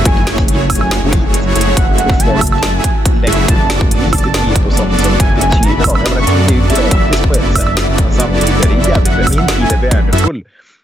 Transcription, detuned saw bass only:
\new Staff \with { instrumentName = "Detuned saw bass" } { \clef bass \time 4/4 \key e \mixolydian \tempo 4 = 140 fis,,2~ fis,,16 fis,,4~ fis,,16 fis,,8 | fis,,2~ fis,,8 r4 fis,,8 | fis,,2~ fis,,16 fis,,4~ fis,,16 fis,,8 | fis,,2~ fis,,8 fis,8. fis,16 fis,,8 |
fis,,2~ fis,,16 fis,,4~ fis,,16 fis,,8 | fis,,2~ fis,,8 r4 fis,8 | }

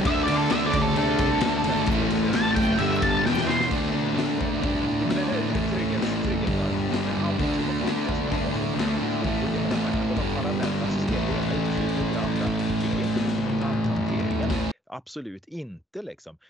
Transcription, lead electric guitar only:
\new Staff \with { instrumentName = "Lead electric guitar" } { \time 4/4 \key d \mixolydian \tempo 4 = 130 \tuplet 3/2 { e''8 d''8 a'8 e''8 d''8 a'8 } a'2 | r4 a''8 g''8 e''8 a''8 g''8 c''8 | r1 | r1 |
r1 | r1 | r1 | r1 | }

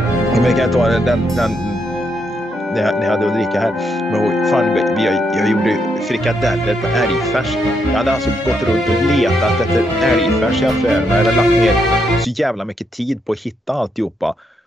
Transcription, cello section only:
\new Staff \with { instrumentName = "Cello section" } { \time 6/8 \key f \dorian \tempo 4. = 98 f,4. f,4. | r2. | r2. | r2. |
r4 aes8 c'4 ees'8 | \key bes \dorian f'4. g'4 f'8 | ees'4 c'8 des'4 ees'8 | f'4. g'4 f'8 |
e'4 a8 c'4 d'8 | f'4. g'4 f'8 | }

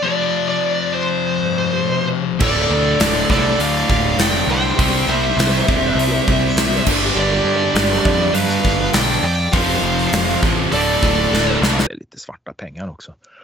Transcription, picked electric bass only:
\new Staff \with { instrumentName = "Picked electric bass" } { \clef bass \time 4/4 \key d \minor \tempo 4 = 101 r1 | d,,8 d,8 d,,8 c,8 d,8 d,,8 f,,8 c,8 | c,8 c,8 c,8 e,,8 c,8 c,8 c,8 g,,8 | g,,8 g,8 g,,8 f,8 g,8 g,,8 b,,8 f,8 |
f,,8 f,,8 f,,8 a,,8 d,,8 d,,8 d,,8 c,8 | }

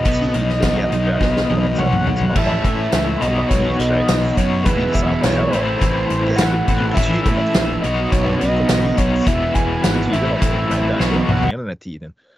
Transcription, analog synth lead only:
\new Staff \with { instrumentName = "Analog synth lead" } { \time 4/4 \key b \mixolydian \tempo 4 = 104 dis''2. fis''4 | e''8 e''4 dis''8 cis''8 dis''4 cis''8 | b'8 e''8 cis''8 c''8 c''4 fis''4 | e''8 e''4 dis''8 cis''8 dis''4 cis''8 |
e''8 gis''8 fis''8 e''8 e''4 r8 fis''8 | }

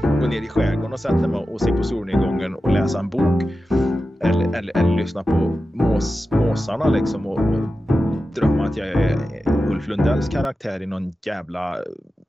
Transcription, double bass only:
\new Staff \with { instrumentName = "Double bass" } { \clef bass \time 4/4 \key d \minor \tempo 4 = 114 d,8 r8 a,,8 r8 e,8 r8 bes,,8 r8 | c,8 r8 g,,8 r8 f,8 r8 c,8 r8 | f,8 r8 f,8 r8 e,8 r8 bes,,8 r8 | a,,8 r8 e,,8 r8 a,,8 r8 e,,8 r8 |
d,8 r8 a,,8 r8 d,8 r8 d,8 bes,,8 | }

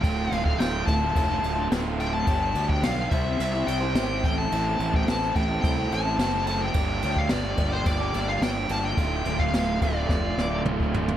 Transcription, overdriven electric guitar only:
\new Staff \with { instrumentName = "Overdriven electric guitar" } { \time 4/4 \key d \minor \tempo 4 = 107 <d, a, d a f'>8 <a, d a f'>16 <d a f'>16 <d, a, d a f'>8 <a, d a f'>16 <d a f'>8 <d a f'>8 <d a f'>16 <d, a, d a f'>8 <a, d a f'>16 <d a f'>16 | <g, d g b d' g'>8 <g b d' g'>16 <g b d' g'>16 <g, d g b d' g'>8 <c g c' e' g' c''>16 <c' e' g' c''>8 <c' e' g' c''>8 <c' e' g' c''>16 <c g c' e' g' c''>8 <a, e a c' e' a'>16 <a c' e' a'>16 | <a, e a c' e' a'>8 <a c' e' a'>16 <a c' e' a'>16 <a, e a c' e' a'>8 <a c' e' a'>16 <a c' e' a'>8 <a c' e' a'>8 <a c' e' a'>16 <a, e a c' e' a'>8 <a c' e' a'>16 <a c' e' a'>16 | <g, d g bes d' g'>8 <g bes d' g'>16 <g bes d' g'>16 <g, d g bes d' g'>8 <g bes d' g'>16 <g bes d' g'>8 <g bes d' g'>8 <g bes d' g'>16 <g, d g bes d' g'>8 <g bes d' g'>16 <g bes d' g'>16 |
<d, a, d a f'>8 <a, d a f'>16 <d a f'>16 <d, a, d a f'>8 <a, d a f'>16 <d a f'>8 <d a f'>8 <d a f'>16 <d, a, d a f'>8 <a, d a f'>16 <d a f'>16 | }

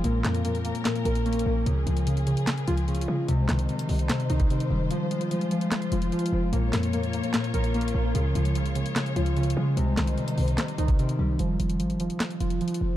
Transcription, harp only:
\new Staff \with { instrumentName = "Harp" } { \clef bass \time 4/4 \key f \minor \tempo 4 = 148 bes,8 f8 bes,4 bes,8 f8 des'8 bes8 | des8 f8 des4 des8 f8 des'8 aes8 | c8 ees8 c4 c8 ees8 c'8 g8 | f8 aes8 f4 f8 aes8 f'8 c'8 |
bes,8 f8 bes,4 bes,8 f8 des'8 bes8 | des8 f8 des4 des8 f8 des'8 aes8 | c8 ees8 c4 c8 ees8 c'8 g8 | r1 | }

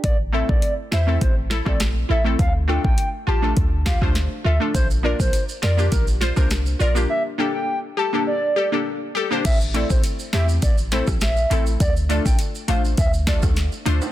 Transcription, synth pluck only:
\new Staff \with { instrumentName = "Synth pluck" } { \time 4/4 \key a \phrygian \tempo 4 = 102 r8 <a c' e' a'>16 r8. <e' c''>16 <a c' e' a'>16 r8 <e' a'>16 <a c' e' a'>16 r8 <e' a'>16 <a c' e' a'>16 | r8 <a d' f' a'>16 r8. <f' g'>16 <a d' f' a'>16 r8 <f' g'>16 <a d' f' c''>16 r8 <f' a'>16 <a d' f' a'>16 | r8 <bes d' f' bes'>16 r8. <f' bes'>16 <bes d' f' g'>16 r8 <f' c''>16 <bes d' f' bes'>16 r8 <f' bes'>16 <bes d' f' g'>16 | r8 <bes d' g' a'>16 r8. <g' a'>16 <bes d' g' a'>16 r8 <g' a'>16 <bes d' g' a'>16 r8 <g' a'>16 <bes d' g' c''>16 |
r8 <a c' e' a'>16 r8. <a c' e' g'>16 r8. <a c' e' a'>16 r8. <a c' e' a'>16 r16 | r8 <a d' f' a'>16 r8. <a d' f' c''>16 r8. <a d' f' a'>16 r8. <a d' f' c''>16 r16 | }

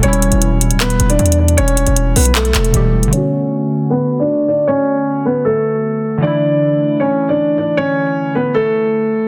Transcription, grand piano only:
\new Staff \with { instrumentName = "Grand piano" } { \time 4/4 \key b \minor \tempo 4 = 155 <cis' cis''>2 <b b'>8. <d' d''>8. <d' d''>8 | <cis' cis''>4. <b b'>8 <a a'>2 | <cis' cis''>2 <b b'>8. <d' d''>8. <d' d''>8 | <cis' cis''>4. <b b'>8 <a a'>2 |
<d' d''>2 <cis' cis''>8. <d' d''>8. <d' d''>8 | <cis' cis''>4. <b b'>8 <a a'>2 | }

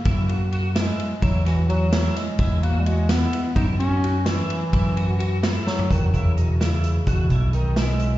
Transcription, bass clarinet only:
\new Staff \with { instrumentName = "Bass clarinet" } { \clef bass \time 5/8 \key e \major \tempo 4 = 128 r4. gis4 | fis8 e8 fis4 gis8~ | gis8 ais16. g32 gis8 b4 | dis'8 cis'4 e4~ |
e4. r8 fis8 | dis8 cis8 b,8 cis4 | b,4 dis8 gis4 | }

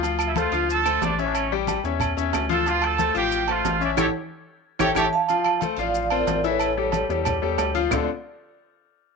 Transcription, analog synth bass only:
\new Staff \with { instrumentName = "Analog synth bass" } { \clef bass \time 4/4 \key d \minor \tempo 4 = 182 d,4. d,4. a,,4~ | a,,4. e,4 e,8 d,4~ | d,4. a,,4. a,,4 | a,,8 r2 a,,8 a,,8 r8 |
r4. a,,4. a,,4~ | a,,4. e,4 e,8 d,4 | d,8 r2. r8 | }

